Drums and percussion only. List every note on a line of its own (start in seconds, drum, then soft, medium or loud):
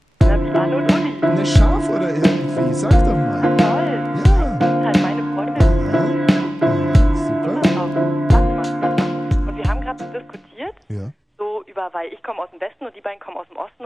0.21 kick loud
0.21 closed hi-hat medium
0.89 snare loud
0.89 closed hi-hat medium
1.55 kick medium
1.55 closed hi-hat medium
2.24 snare loud
2.24 closed hi-hat medium
2.91 kick loud
2.91 closed hi-hat medium
3.59 snare loud
3.59 closed hi-hat medium
4.25 kick loud
4.25 closed hi-hat medium
4.61 snare soft
4.94 snare loud
4.94 closed hi-hat medium
5.60 kick loud
5.60 closed hi-hat medium
6.28 snare loud
6.28 closed hi-hat medium
6.95 kick loud
6.95 closed hi-hat medium
7.64 snare loud
7.64 closed hi-hat medium
8.30 kick loud
8.30 closed hi-hat medium
8.64 closed hi-hat soft
8.64 shaker soft
8.98 snare loud
8.98 closed hi-hat medium
9.31 kick medium
9.31 shaker medium
9.65 kick loud
9.65 closed hi-hat medium
9.98 snare soft
9.98 shaker soft
10.33 snare loud
10.33 closed hi-hat medium
10.66 kick loud
10.66 shaker medium